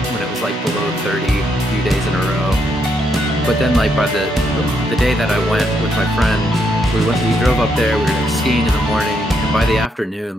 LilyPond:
<<
  \new Staff \with { instrumentName = "Lead electric guitar" } { \time 4/4 \key d \lydian \tempo 4 = 97 r1 | r8 fis''16 e''16 fis''16 e''16 d''2 r8 | r8 a'8 cis''16 e''16 fis''16 a''16 b''8 a''8 r8 fis''8~ | fis''8 b''16 a''8 b''4 a''8. b''4 | }
  \new Staff \with { instrumentName = "Tonewheel organ" } { \time 4/4 \key d \lydian <b dis' fis' b'>1 | <a d' fis' a'>1 | <a b e' a'>1 | <a d' fis' a'>2.~ <a d' fis' a'>8 <b dis' fis' b'>8 | }
  \new Staff \with { instrumentName = "Distorted electric guitar" } { \time 4/4 \key d \lydian <b, fis b dis' fis'>8 <b, fis b dis' fis'>8 <b, fis b dis' fis'>8 <b, fis b dis' fis'>8 <b, fis b dis' fis'>8 <b, fis b dis' fis'>8 <b, fis b dis' fis'>8 <b, fis b dis' fis'>8 | <d fis a d' fis'>8 <d fis a d' fis'>8 <d fis a d' fis'>8 <d fis a d' fis'>8 <d fis a d' fis'>8 <d fis a d' fis'>8 <d fis a d' fis'>8 <d fis a d' fis'>8 | <a b e' a'>8 <a b e' a'>8 <a b e' a'>8 <a b e' a'>8 <a b e' a'>8 <a b e' a'>8 <a b e' a'>8 <a b e' a'>8 | <d fis a d' fis'>8 <d fis a d' fis'>8 <d fis a d' fis'>8 <d fis a d' fis'>8 <d fis a d' fis'>8 <d fis a d' fis'>8 <d fis a d' fis'>8 <b, fis b dis' fis'>8 | }
  \new Staff \with { instrumentName = "Overdriven electric guitar" } { \clef bass \time 4/4 \key d \lydian <b, fis b>8 <b, fis b>8 <b, fis b>8 <b, fis b>8 <b, fis b>8 <b, fis b>8 <b, fis b>8 <b, fis b>8 | <d a d'>8 <d a d'>8 <d a d'>8 <d a d'>8 <d a d'>8 <d a d'>8 <d a d'>8 <d a d'>8 | <a, e a>8 <a, e a>8 <a, e a>8 <a, e a>8 <a, e a>8 <a, e a>8 <a, e a>8 <a, e a>8 | <d a d'>8 <d a d'>8 <d a d'>8 <d a d'>8 <d a d'>8 <d a d'>8 <d a d'>8 <b, fis b>8 | }
  \new Staff \with { instrumentName = "Picked electric bass" } { \clef bass \time 4/4 \key d \lydian r2 b,,4 b,,4 | d,2 d,8 r8 d,8 b,,16 r16 | a,,2 a,,4 a,,4 | d,2 d,8 r8 d,8 b,,8 | }
  \new DrumStaff \with { instrumentName = "Drums" } \drummode { \time 4/4 hh8 hh8 <hh sn>8 hh8 <hh bd>8 hh8 <hh bd sn>8 hh8 | <hh bd>8 hh8 <hh sn>8 hh8 <hh bd>8 hh8 <hh bd sn>8 hh8 | <hh bd>8 hh8 <hh sn>8 hh8 <bd sn>8 sn8 <bd sn>16 sn16 sn16 sn16 | <hh bd>8 hh8 <hh sn>8 hh8 <hh bd>8 hh8 <hh bd sn>8 <hh bd sn>8 | }
>>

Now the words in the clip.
when it was like below 30 a few days in a row but then like by the the, the day that i went with my friend we went we drove up there we were like skiing in the morning and by the afternoon